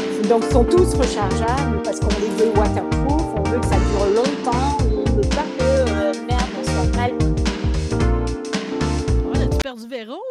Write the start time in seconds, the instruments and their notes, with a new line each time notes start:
Already playing: tine electric piano C4 D4 F4 A4
0.24 snare, closed hi-hat
0.41 analog polysynth A#3 D4 F4 A4, tine electric piano C4 D4 F4 A4, closed hi-hat
0.51 fm bass A#1, kick, closed hi-hat
0.68 analog polysynth A#3 D4 F4 A4
0.77 fm bass A#2, tine electric piano C4 D4 F4 A4, kick, closed hi-hat
0.95 kick, closed hi-hat
1.03 snare, clap, closed hi-hat
1.22 fm bass A#1
1.30 fm bass D#2, analog polysynth A#3 D#4 G4 A#4, tine electric piano A#3 D#4 G4 A#4, closed hi-hat
1.48 fm bass D2, closed hi-hat
1.57 fm bass D#2, analog polysynth A#3 D#4 G4 A#4, closed hi-hat
1.84 tine electric piano A#3 D#4 G4 A#4, closed hi-hat
2.02 fm bass G2, kick, closed hi-hat
2.11 snare, clap, closed hi-hat
2.28 tine electric piano A#3 D#4 G4 A#4
2.38 tine electric piano D#5, snare, closed hi-hat
2.55 analog polysynth A#3 D#4 G4 A#4, kick, closed hi-hat
2.65 fm bass G2, tine electric piano G5, closed hi-hat
2.82 tine electric piano A#3 D#4 G4 A#4
2.91 fm bass D#3, analog polysynth A#3 D#4 G4 A#4, kick, closed hi-hat
3.09 tine electric piano G5, kick, closed hi-hat
3.19 fm bass D#2, tine electric piano A4 D5 A5, closed hi-hat, high tom
3.36 fm bass D#2, tine electric piano G4 C5
3.45 analog polysynth A#3 D#4 G4 A#4, tine electric piano A#5, closed hi-hat, mid tom
3.63 fm bass A1, tine electric piano F4 A#4, closed hi-hat, floor tom
3.71 fm bass A#1, analog polysynth A#3 D4 F4 A4, tine electric piano C4 D4 F4 G#4, kick, closed hi-hat, crash
3.80 tine electric piano A4
3.99 closed hi-hat
4.16 closed hi-hat
4.25 snare, clap, closed hi-hat
4.42 tine electric piano C4 D4 F4 A4
4.52 fm bass D2, analog polysynth A#3 D4 F4 A4, snare, open hi-hat
4.70 closed hi-hat
4.79 fm bass A#1, kick, closed hi-hat
4.96 tine electric piano C4 D4 F4 C5
5.06 fm bass A#2, kick, closed hi-hat
5.23 kick, closed hi-hat
5.32 snare, clap, closed hi-hat
5.59 fm bass D#2, tine electric piano A#3 D#4 G4 A#4, analog polysynth A#3 D#4 G4 A#4, open hi-hat
5.77 closed hi-hat
5.86 analog polysynth A#3 D#4 G4 A#4, closed hi-hat
6.13 closed hi-hat
6.31 kick, closed hi-hat
6.39 snare, clap, closed hi-hat
6.56 tine electric piano A#3 D#4 G4 C5
6.67 fm bass D#2, analog polysynth A#3 D#4 G4 A#4, open hi-hat
6.84 kick, closed hi-hat
6.93 fm bass G2, closed hi-hat
7.10 tine electric piano A#3 D#4 G4 A#4
7.20 fm bass D#3, kick, closed hi-hat
7.37 kick, closed hi-hat
7.46 snare, clap, closed hi-hat
7.64 kick
7.74 fm bass D#2, open hi-hat
7.91 fm bass A1, tine electric piano A#3 D#4 G4 A#4, closed hi-hat
8.00 fm bass A#1, analog polysynth A#3 D4 F4 A4, tine electric piano C4 D4 F4 A4, kick, closed hi-hat
8.27 closed hi-hat
8.45 closed hi-hat
8.54 snare, clap, closed hi-hat
8.71 tine electric piano C4 D4 F4 A4
8.80 fm bass D2, analog polysynth A#3 D4 F4 A4, snare, open hi-hat
8.99 closed hi-hat
9.08 fm bass A#1, kick, closed hi-hat
9.24 tine electric piano C4 D4 F4 A4
9.34 fm bass A#2, tine electric piano G4 C5, kick, closed hi-hat
9.51 tine electric piano A4 D5, kick, closed hi-hat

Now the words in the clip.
Donc, sont tous rechargeables parce qu'on les veut waterproof, on veut que ça dure longtemps, on veut pas que, euh, merde, on soit mal Ah, as-tu perdu Véro?